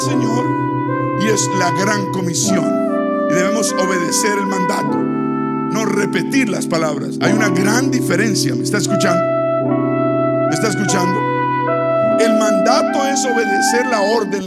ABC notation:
X:1
M:6/8
L:1/8
Q:3/8=50
K:Clyd
V:1 name="Flugelhorn"
B2 c B2 z | e d2 c B B | A4 z2 | z4 e2 |
e2 f B2 e- | e2 g g a z |]
V:2 name="Tine electric piano"
[B,,C,DEF]6 | [A,,G,A,CDG]6 | [D,A,CEFG]6 | [C,B,DE=F^F]6 |
[C,B,DEF]6 | [A,,A,B,CDG]6 |]